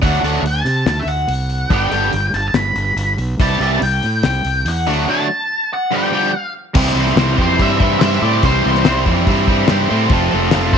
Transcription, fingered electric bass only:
0.03 D2
0.23 D2
0.42 D2
0.65 C3
0.86 D2
1.05 D2
1.28 C2
1.71 G1
1.91 G1
2.13 G1
2.33 G1
2.53 G1
2.75 G1
2.96 G1
3.17 B1
3.40 C2
3.60 C2
3.82 C2
4.04 A2
4.25 C2
4.45 C2
4.65 E2
4.88 D2
6.75 C2
6.94 C2
7.16 C2
7.38 F2
7.60 G2
8.01 G2
8.22 A2
8.44 C2
8.66 C2
8.87 C2
9.06 F2
9.27 G2
9.71 G2
9.91 A2
10.10 F1
10.33 F1
10.54 F1
10.73 A1

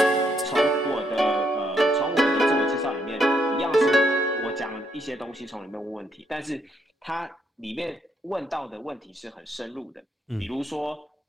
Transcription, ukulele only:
Already playing: C#5
0.00 C#4 F#4 A4
0.55 D4 F#4 A4 D5
1.18 D4 F#4 D5
1.77 D4 F#4 A4 D5
2.17 C#4 E4 G#4 B4
2.40 C#4 E4 G#4 B4
3.20 C#4 E4 G#4 B4
3.74 A4
3.81 C#4
3.87 F#4
3.93 C#5

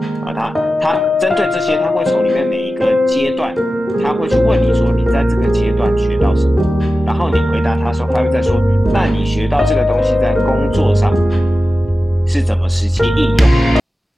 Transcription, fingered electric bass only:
4.32 A#1
5.07 A#1
6.20 C#2
6.58 D#2
7.34 D#2
8.46 G1
8.85 G#1
9.61 G#1
10.74 G1
11.12 F1
11.88 F1
13.00 G#1
13.38 A#1

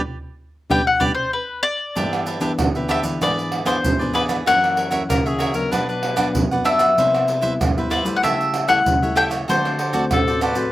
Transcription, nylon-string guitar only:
0.70 G3 B3 D4
1.00 G3 B3 D4
1.96 G2 E3 B3 D4
2.40 E3 B3 D4
2.59 D3
2.75 E3 B3 D4
3.03 E3 B3 D4
3.21 G#2
3.65 E3 B3 D4
3.84 G#2
4.00 E3 B3 D4
4.47 F#2 E3 A#3 C#4
4.92 E3 A#3 C#4
5.10 C#3
5.27 E3 A#3 C#4
5.55 F#3 B3 D4
5.73 B2
6.18 F#3 B3 D4
6.36 F#2
6.52 F#3 B3 D4
6.98 C3 G3 B3 E4
7.43 G3 B3 E4
7.61 G2
7.77 G3 B3 E4
8.05 G3 A3 E4
8.24 C#3
8.69 G3 A3 E4
8.86 C#3
9.03 G3 A3 E4
9.49 D3 A3 C4 F#4
9.93 A3 C4 F#4
10.11 A2
10.27 A3 C4 F#4
10.55 A3 C4 F#4

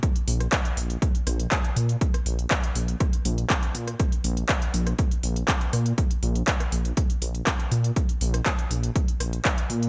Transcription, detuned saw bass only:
0.28 A#1
0.77 A#1
1.27 A#1
1.76 A#2
2.26 A#1
2.76 A#1
3.25 A#1
3.75 A#2
4.24 A#1
4.74 A#1
5.24 A#1
5.73 A#2
6.23 A#1
6.72 A#1
7.22 A#1
7.72 A#2
8.21 A#1
8.71 A#1
9.20 A#1
9.70 A#2

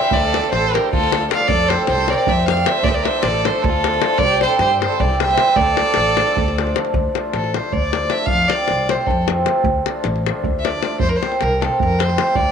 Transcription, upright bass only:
0.12 D2
0.52 A1
0.93 D2
1.50 F2
1.88 C2
2.28 F2
2.83 D2
3.23 A1
3.64 D2
4.18 C2
4.59 G2
5.00 C2
5.57 D2
5.97 A1
6.38 D2
6.94 D2
7.33 A1
7.73 D2
8.30 F2
8.71 C2
9.10 F2
9.64 D2
10.05 A1
10.44 D2
11.01 F2
11.42 C2
11.82 F2
12.36 D2

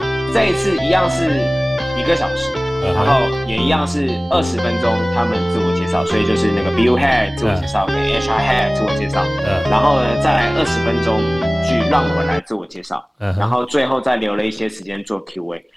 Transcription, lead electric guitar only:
0.03 G4
0.78 E5
1.28 D5
1.79 C5
2.55 A4
3.06 G4
4.59 C5
4.84 B4
5.34 A4
6.10 G4
7.89 G#4
8.39 F5
8.51 D#5
8.88 C#5
9.14 C5
9.39 C#5
9.65 D#5
10.40 F4
10.66 G4
11.42 E5
11.80 D5
11.92 B4
12.31 A4

